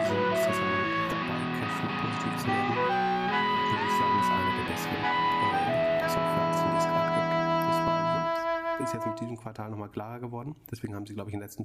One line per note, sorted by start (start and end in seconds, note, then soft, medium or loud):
0.04 0.27 A2 medium
0.04 0.28 F#3 medium
0.09 0.35 B4 medium
0.29 0.42 A2 medium
0.29 0.42 F#3 medium
0.33 0.50 E5 medium
0.43 0.80 A2 medium
0.43 0.81 F#3 medium
0.48 1.23 C#5 medium
0.83 1.06 A2 medium
0.83 1.07 E3 medium
1.09 1.21 A2 medium
1.09 1.21 E3 medium
1.22 1.59 E2 medium
1.22 1.60 B2 medium
1.61 1.85 E2 medium
1.61 1.86 C#3 medium
1.88 2.01 E2 medium
1.88 2.01 C#3 medium
2.02 2.40 E2 medium
2.02 2.41 C#3 medium
2.43 2.68 E2 medium
2.43 2.68 B2 medium
2.48 2.72 G4 medium
2.71 2.84 E2 medium
2.71 2.84 B2 medium
2.75 2.87 B4 medium
2.85 3.25 B2 medium
2.85 3.25 F#3 medium
2.90 3.29 G5 medium
3.28 3.54 B2 medium
3.28 3.54 G#3 medium
3.32 3.39 F#5 medium
3.32 3.38 G#5 medium
3.32 3.73 B5 medium
3.56 3.70 B2 medium
3.56 3.71 G#3 medium
3.72 4.15 B2 medium
3.72 4.15 G#3 medium
3.77 4.66 B5 medium
4.18 4.46 B2 medium
4.18 4.46 F#3 medium
4.50 4.65 B2 medium
4.50 4.64 F#3 medium
4.65 8.21 E3 medium
4.65 8.23 B3 medium
4.65 8.24 D4 medium
4.69 8.25 G#4 medium
5.04 5.10 F#5 medium
5.04 5.10 G#5 medium
5.04 5.49 B5 medium
5.52 5.71 G5 medium
5.69 5.99 E5 medium
6.02 9.40 E4 medium